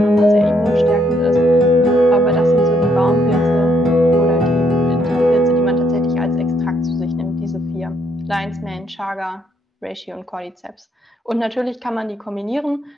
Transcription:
Already playing: G#2 G#3 D#4 B4
0.17 D#4
0.41 E2
0.66 B3
0.88 G#4
1.11 B3
1.35 E3
1.61 B3
1.84 E2 B3 F#4 G#4
2.32 E3 F#4
2.58 G#4
2.82 B2 F#4
3.08 G#4
3.31 E2 B3 F#4 G#4
3.85 E3 F#4
4.13 G#4
4.40 B2 F#4
4.70 G#4
5.00 E2
5.04 E3
5.09 B3
5.14 F#4
5.19 G#4

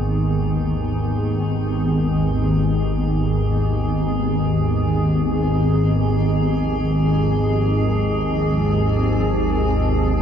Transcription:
Already playing: G#1 D#2 D#3 B3 G#4
4.87 F3 G#4
5.75 C4

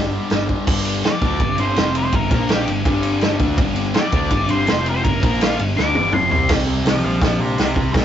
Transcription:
Already playing: G1 G2 D3 G3
0.12 D3 G3
0.29 G1 G2 D3 G3, snare, open hi-hat
0.48 D3 G3, kick
0.65 G1 G2 D3 G3, kick, crash
0.85 ride
1.04 D5, muted distorted electric guitar stroke, snare, ride
1.22 D2 D3 A3 D4, kick, ride
1.40 G1 G2 D3, kick, ride
1.58 G1 G2 D3 G3 C5, ride
1.75 F1 F2 C3 F3, snare, ride
1.95 C5, ride
2.12 G1 G2 D3 A#4, kick, ride
2.31 A#1 A#2 F3 A#3 A#4, kick, ride
2.49 snare, ride
2.53 G4
2.68 G1 G2 D3, ride
2.85 G1 G2 D3 G3, kick, ride
3.03 ride
3.21 snare, ride
3.39 D2 D3 A3 D4, kick, ride
3.58 G1 G2 D3 G3, kick, ride
3.76 ride
3.94 D5, muted distorted electric guitar stroke, snare, ride
4.12 D2 D3 A3 D4, kick, ride
4.31 G1 G2 D3, kick, ride
4.48 G1 G2 D3 G3 C5, ride
4.67 F1 F2 C3 F3, snare, ride
4.86 C5, ride
5.04 G1 G2 D3 A#4, kick, ride
5.22 A#1 A#2 F3 A#3 A#4, kick, ride
5.41 F4, snare, ride
5.59 G1 G2 D3, ride
5.77 D2 D3 A3 D4 D6, snare
5.95 G1 G2 D3 G3, high tom
6.12 F1 F2 C3 F3 C6, mid tom
6.31 C2 C3 G3 C4 C6, floor tom
6.49 C2 C3 G3, kick, snare, crash
6.53 C4
6.67 C2
6.84 C2 C5, snare, open hi-hat
6.89 F5
7.04 A#1 C5 F5
7.22 A#1 C3 G3 C4 C5 F5, kick, snare, open hi-hat
7.40 G4 C5
7.58 C2 G4 C5, snare, open hi-hat
7.75 C2 G4 C5, kick
7.93 C2 C3 G3 F4 A#4, kick, snare, open hi-hat
7.97 C4

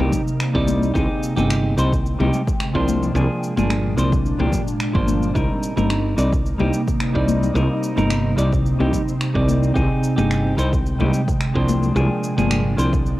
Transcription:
Already playing: C3 A#3 D#4
0.00 G3 C4 D#4 G4
0.12 kick, low conga, cabasa
0.28 cabasa
0.40 finger snap, cabasa
0.54 C2 G3 C4 D#4 D5, kick
0.67 high conga, cabasa
0.83 cabasa
0.94 C2 C3 G#3 C4 D#4 G4 G#4 G5, kick, cabasa
1.23 cabasa
1.36 G1 C4 D#4 G4 G#4, high conga, cabasa
1.50 finger snap, cabasa
1.77 C2 G3 C4 D#4 C5, cabasa
1.92 kick, cabasa
2.06 cabasa
2.19 C2 G3 C4 D#4 G4, high conga, low conga
2.33 cabasa
2.47 kick, cabasa
2.60 finger snap, cabasa
2.74 C2 F3 A#3 D4 C5, kick
2.88 A#2 D4, high conga, cabasa
3.03 low conga, cabasa
3.14 C2 F3 A#3 D4 G#4, cabasa
3.43 cabasa
3.56 G1 F3 A#3 D4 G#4, high conga, cabasa
3.70 finger snap, cabasa
3.97 C2 F3 A#3 D4 C5, cabasa
4.12 kick, low conga, cabasa
4.26 cabasa
4.39 C2 F3 A#3 D4 G4, high conga
4.52 kick, low conga, cabasa
4.68 cabasa
4.80 finger snap, cabasa
4.93 G1 F3 A#3 D4 C5, kick
5.08 high conga, cabasa
5.23 cabasa
5.34 C2 C3 G3 A#3 C4 D#4 A#4, kick, cabasa
5.63 cabasa
5.76 G1 G3 C4 D#4 A#4, high conga, cabasa
5.90 finger snap, cabasa
6.16 C2 G3 C4 D#4 D5, cabasa
6.33 kick, cabasa
6.46 cabasa
6.58 C2 G3 C4 D#4 G4, high conga, low conga
6.73 cabasa
6.88 kick, cabasa
7.00 finger snap, cabasa
7.13 C2 G3 C4 D#4 D5, kick
7.28 high conga, cabasa
7.43 low conga, cabasa
7.54 C2 G3 C4 D#4 A#4, cabasa
7.83 cabasa
7.96 G1 G3 C4 D#4 A#4, high conga, cabasa
8.11 finger snap, cabasa
8.36 C2 G3 C4 D#4 D5, cabasa
8.52 kick, low conga, cabasa
8.66 cabasa
8.79 C2 G3 C4 D#4 G4, high conga
8.93 kick, low conga, cabasa
9.08 cabasa
9.21 finger snap, cabasa
9.34 C2 G3 C4 D#4 D5, kick
9.49 high conga, cabasa
9.63 cabasa
9.74 C2 G#3 C4 D#4 G4 G#4 G5, kick, cabasa
10.04 cabasa
10.16 G1 C4 D#4 G4 G#4, high conga, cabasa
10.31 finger snap, cabasa
10.57 C2 G3 C4 D#4 C5, cabasa
10.73 kick, cabasa
10.86 cabasa
10.99 C2 G3 C4 D#4 G4, high conga, low conga
11.14 cabasa
11.28 kick, cabasa
11.41 finger snap, cabasa
11.54 C2 F3 A#3 D4 C5, kick
11.68 A#2 D4, high conga, cabasa
11.83 low conga, cabasa
11.94 C2 F3 A#3 D4 G#4, cabasa
12.24 cabasa
12.37 G1 F3 A#3 D4 G#4, high conga, cabasa
12.51 finger snap, cabasa
12.77 C2 F3 A#3 D4 C5, cabasa
12.93 kick, low conga, cabasa
13.06 cabasa

